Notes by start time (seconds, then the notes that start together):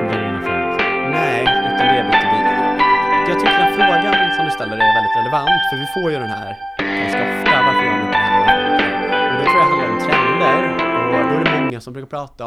Already playing: F3 C4 F4 G4 A4 F5
0.13 F1 G4, kick, closed hi-hat
0.46 F1 F4
0.79 F1 G4, snare, closed hi-hat, tambourine
1.12 F1 F4
1.46 G1 G2 D4 G4 B4 G5, kick, closed hi-hat
1.79 G1 B3 G5
2.12 G1 D4 A5, snare, closed hi-hat, tambourine
2.46 G1 B3
2.79 G1 G4 B5, kick, closed hi-hat
3.12 G1 D4
3.46 G1 G4 G5, snare, closed hi-hat, tambourine
3.79 F1 D4 G5
4.13 G5, kick, snare
4.80 A5
5.47 G5
6.79 G1 G2 F#3 G3 D4 A4 B4, kick, closed hi-hat, crash
7.13 G1 B3
7.46 G1 B4 B5, snare, closed hi-hat, tambourine
7.79 G1 B3
8.12 G1 D4 A5, kick, closed hi-hat
8.46 G1 B3 G5
8.79 G1 D4, snare, closed hi-hat, tambourine
9.12 F#1 B4
9.45 F1 F3 C4 E4 G4 C6, kick, closed hi-hat
9.79 F1 C4
10.12 F1 G4, snare, closed hi-hat, tambourine
10.45 F1 C4
10.79 F1 E4, kick, closed hi-hat
11.12 F1 C4
11.46 F1 E4, snare, closed hi-hat, tambourine